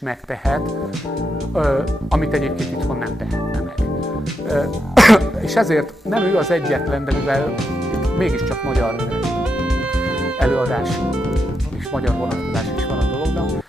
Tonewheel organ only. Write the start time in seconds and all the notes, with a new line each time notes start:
0.45 E3 A3 D4 G4 C5
1.03 E3 D4 G4 A4 A#4
1.64 E3 A3 D4 G4 D5
2.13 E3 A3 D4 G4 D5
2.73 E3 D4 G4 A4 A#4
3.31 E3 A3 D4 G4 D5 A5
3.55 D5
3.79 E3 A3 D4 G4 C5
4.38 E3 A3 D4 G4 B4
4.97 E3 A3 D4 G4 D5
5.44 E3 A3 D4 G4 B4
6.05 E3 A3 D4 G4 A4
6.63 E3 A3 D4 G4 A4 G5
6.87 E5
7.10 D3 G3 C4 F4 A4
7.34 D3 G3 C4 F4 A#4
7.45 D3 G3 C4 F4 G4
7.57 D3 G3 C4 F4 C5
9.35 D3 G3 C4 F4 C5
10.06 D3 G3 C4 F4 A4
10.43 D3 G3 C4 F4 A4
10.65 D3 G3 C4 F4 B4
10.77 D3 G3 C4 F4 C5
10.90 D3 G3 C4 F4 B4
12.66 D3 G3 C4 F4 C5
13.37 D3 G3 C4 F4 A4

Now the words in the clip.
megtehet, amit egyébként itthon nem tehetne meg. És ezért nem ő az egyetlen, de mivel itt mégiscsak magyar előadás és magyar vonatkozás is van a dolognak,